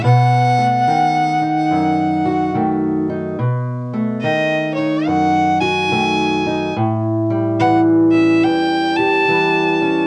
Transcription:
0.03 B2 F#5
0.59 A3
0.88 D#3
1.41 D#4
1.71 F#2
2.25 F#4
2.55 D#3 A3
3.10 D#4
3.39 B2
3.94 A3
4.21 D#3 D#5
4.74 D#4 C#5
5.07 F#2 F#5
5.60 F#4 G#5
5.91 D#3 A3
6.46 D#4
6.76 A2
7.30 G3
7.60 E3 F#5
8.12 C#4 E5
8.43 E2 G5
8.96 G4 A5
9.28 E3 G3
9.81 C#4

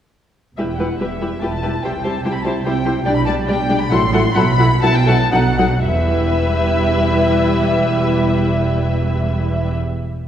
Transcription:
0.57 E1 E2 G3 E4 G4 B4 E5
0.68 G5
0.78 G3 E4 G4 B4 F#5
1.00 E1 E2 G3 E4 G4 B4 E5
1.21 G3 E4 G4 B4
1.42 E1 E2 G3 E4 G4 B4 A5
1.63 G3 E4 G4 B4
1.83 C2 C3 G3 E4 G4 C5 G5
2.04 G3 E4 G4 C5 A5
2.24 C2 C3 G3 E4 G4 C5 G5
2.35 B5
2.44 G3 E4 G4 C5 A5
2.64 C2 C3 G3 E4 G4 C5 G5
2.85 G3 E4 G4 C5
3.05 B1 B2 G3 D4 G4 D5 G5
3.16 B5
3.26 G3 D4 G4 D5 A5
3.48 B1 B2 G3 D4 G4 D5 G5
3.69 G3 D4 G4 D5
3.80 B5
3.91 A1 A2 F#3 E4 A4 F#5 C6
4.13 F#3 E4 A4 F#5
4.35 B1 B2 F#3 E4 A4 F#5 B5
4.58 F#3 E4 A4 F#5
4.82 B1 B2 F#3 E4 A4 F#5 A5
4.95 G5
5.07 F#3 E4 A4 F#5 A5
5.32 B1 B2 F#3 D#4 A4 F#5
5.58 F#3 D#4 A4 F#5
5.83 E1 E2 G3 E4 B4 E5

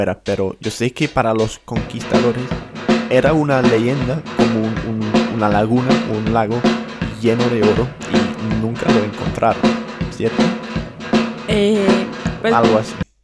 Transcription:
0.26 closed hi-hat
0.63 closed hi-hat
1.01 closed hi-hat
1.39 closed hi-hat
1.76 kick, snare
1.99 snare
2.14 snare, hi-hat pedal
2.37 snare
2.51 kick, snare
2.74 snare
2.89 snare, hi-hat pedal
3.12 snare
3.26 kick, snare
3.49 snare
3.64 snare, hi-hat pedal
3.87 snare
3.95 snare
4.01 kick, snare
4.25 snare
4.39 snare, hi-hat pedal
4.62 snare
4.77 kick, snare
5.00 snare
5.14 snare, hi-hat pedal
5.38 snare
5.52 kick, snare
5.75 snare
5.89 snare, hi-hat pedal
6.12 snare
6.26 kick, snare
6.50 snare
6.64 snare, hi-hat pedal
6.87 snare
7.01 kick, snare
7.24 snare
7.39 snare, hi-hat pedal
7.62 snare
7.76 kick, snare
8.00 snare
8.14 snare, hi-hat pedal
8.37 snare
8.51 kick, snare
8.74 snare
8.88 snare, hi-hat pedal
9.12 snare
9.19 snare
9.26 kick, snare
9.49 snare
9.63 snare, hi-hat pedal
9.87 snare
10.01 kick, snare
10.24 snare
10.31 snare
10.39 snare, hi-hat pedal
10.62 snare
10.69 snare
10.76 kick, snare
10.99 snare
11.13 snare, hi-hat pedal
11.36 snare
11.50 kick, snare
11.73 snare
11.80 snare
11.88 snare, hi-hat pedal
12.11 snare
12.18 snare
12.25 kick, snare
12.49 snare
12.63 snare, hi-hat pedal
12.87 snare

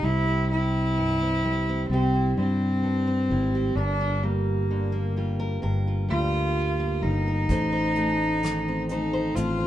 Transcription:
Already playing: G4
0.03 C2 C3 C4 E4
0.28 C4
0.51 G3 E4
0.98 G2
1.21 C4
1.44 G3 C4
1.69 C4
1.90 C2 C3 C4 G4
2.15 E4
2.37 G2 G3 C4
2.83 G2
3.07 C4
3.30 G#1 G3 E4
3.55 G4
3.75 G1 G2 D4 A#4
4.01 F4
4.23 G3 A#3
4.71 D3
4.92 A#3
5.17 G3 F4
5.40 A#4
5.62 G1 G2 A#4
5.88 F4
6.09 D2 G3 F4
6.80 A#3
7.02 G1 G3 D#4 F4
7.28 A#4
7.49 A1 A2 C5, kick, closed hi-hat
7.73 C5
7.96 A3, closed hi-hat
8.43 D#3, cross-stick, closed hi-hat
8.68 C4
8.89 A3 D#4 C5, closed hi-hat
9.13 C5
9.35 A1 A2 C4 F4, closed hi-hat
9.60 C4

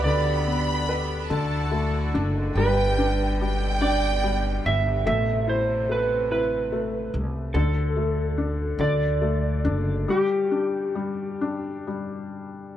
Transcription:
Already playing: B3 G4
0.04 D2 D3 D4 D5 B5
0.47 B3
0.89 B4
1.30 D2 D3 E4 F#4 A4 A5
1.72 A3
2.14 F#1 D4
2.55 G1 B2 G3 B4 G5
2.98 D4
3.41 G3 G5
3.81 D4 D5
4.23 G3
4.66 G1 E5
5.06 A1 C3 A3 E5
5.47 E4 C5
5.89 A3 B4
6.31 E4 B4
6.72 A3
7.14 C2
7.54 D2 D3 A4
7.97 A3
8.38 D4
8.79 D2 D3 D5
9.22 A3
9.65 F#1 D4
10.08 G3 G4
10.51 D4
10.95 G3
11.41 D4
11.87 G3

